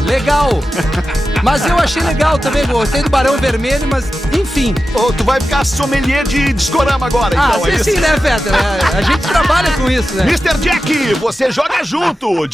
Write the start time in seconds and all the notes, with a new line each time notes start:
Already playing: G#3 D#4 G#4 A#4 D#5
0.08 D#3, kick, clap, closed hi-hat
0.19 D#3, closed hi-hat
0.30 D#1 C#3, open hi-hat
0.40 D#1 D#3, closed hi-hat
0.51 D#3, kick, closed hi-hat
0.62 G#1 E4, closed hi-hat
0.72 D#3, open hi-hat
0.83 F#1 D#3, closed hi-hat
0.94 C#3, kick, clap, closed hi-hat
1.04 D#3, closed hi-hat
1.15 D#1 D#3, open hi-hat
1.25 D#1 E4, closed hi-hat
1.36 D#3, kick, closed hi-hat
1.47 D#1 D#3, closed hi-hat
1.57 C#3, open hi-hat
1.68 D#1 D#3, closed hi-hat
1.79 D#3, kick, clap, closed hi-hat
1.89 E4, closed hi-hat
2.00 D#2 D#3, open hi-hat
2.11 D#1 D#3, closed hi-hat
2.21 C#3, kick, closed hi-hat
2.32 D#2 D#3, closed hi-hat
2.42 D#3, open hi-hat
2.53 D#1 E4, closed hi-hat
2.64 D#3, kick, clap, closed hi-hat
2.74 D#3, closed hi-hat
2.85 D#1 C#3, open hi-hat
2.96 D#1 D#3, closed hi-hat
3.06 D#3, kick, closed hi-hat
3.17 C#2 E4, closed hi-hat
3.28 D#3, open hi-hat
3.38 C#2 D#3, closed hi-hat
3.49 C#3, kick, clap, closed hi-hat
3.59 D#3, closed hi-hat
3.70 D#1 D#3, open hi-hat
3.81 D#1 E4, closed hi-hat
3.91 D#3, kick, closed hi-hat
4.02 G#1 D#3, closed hi-hat
4.13 D#3, open hi-hat
4.23 F#1 D#3, closed hi-hat
4.34 D#3, kick, clap, closed hi-hat
4.45 D#4, closed hi-hat
4.55 D#1 D#3, open hi-hat
4.66 D#1 D#3, closed hi-hat
4.76 D#3 C#4, kick, closed hi-hat
4.87 D#1 E4, closed hi-hat
4.98 D#3, open hi-hat, ride
5.08 D#1 D#3, closed hi-hat
5.19 C#3 C#5, kick, clap, closed hi-hat
5.30 D#3, closed hi-hat
5.40 D#2 D#3, open hi-hat, ride
5.51 D#1 E4, closed hi-hat
5.62 D#3, kick, closed hi-hat
5.72 D#2 D#3, closed hi-hat
5.83 C#3, open hi-hat, ride
5.94 D#1 D#3, closed hi-hat
6.04 D#3, kick, clap, closed hi-hat
6.15 E4, closed hi-hat
6.25 D#1 D#3, open hi-hat, ride
6.36 D#1 D#3, closed hi-hat
6.47 C#3, kick, closed hi-hat
6.57 C#2 D#3, closed hi-hat
6.68 D#3, open hi-hat, ride
6.79 C#2 E4, closed hi-hat
6.89 D#3, kick, clap, closed hi-hat
7.00 D#3, closed hi-hat
7.11 D#1 C#3, open hi-hat, ride
7.21 D#1 D#3, closed hi-hat
7.32 D#3, kick, closed hi-hat
7.42 G#1 E4, closed hi-hat
7.53 D#3, open hi-hat, ride
7.64 F#1 D#3, closed hi-hat
7.74 C#3, kick, clap, closed hi-hat
7.85 D#3, closed hi-hat
7.96 D#1 D#3, open hi-hat, ride
8.06 D#1 E4, closed hi-hat
8.17 D#3, kick, closed hi-hat
8.28 D#1 D#3, closed hi-hat
8.38 C#3, open hi-hat, ride
8.49 D#1 D#3, closed hi-hat
8.59 D#3, kick, clap, closed hi-hat
8.70 E4, closed hi-hat
8.81 D#2 D#3, open hi-hat, ride
8.91 D#1 D#3, closed hi-hat
9.02 C#3, kick, closed hi-hat
9.13 D#2 D#3, closed hi-hat
9.23 D#3, open hi-hat, ride
9.34 D#1 E4, closed hi-hat
9.45 D#3, kick, clap, closed hi-hat
9.55 D#3, closed hi-hat
9.66 D#1 C#3, open hi-hat, ride
9.76 D#1 D#3, closed hi-hat
9.87 D#3, kick, closed hi-hat
9.98 C#2 E4, closed hi-hat
10.08 D#3, open hi-hat, ride
10.19 C#2 D#3, closed hi-hat
10.30 C#3, kick, clap, closed hi-hat
10.40 D#3, closed hi-hat
10.51 D#1 D#3, open hi-hat, ride
10.62 D#1 E4, closed hi-hat
10.72 D#3, snare, closed hi-hat
10.83 D#3, snare, closed hi-hat
10.94 D#4, open hi-hat, ride
11.01 D#3, snare, closed hi-hat
11.15 D#4, snare, clap, closed hi-hat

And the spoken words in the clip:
Legal. Mas eu achei legal também, gostei do Barão Vermelho, mas enfim. Ô, tu vai ficar sommelier de discorama agora, ah, então, é sim, isso? sim, né, Fetter? É, a gente trabalha com isso, né? Mr. Jack, você joga junto.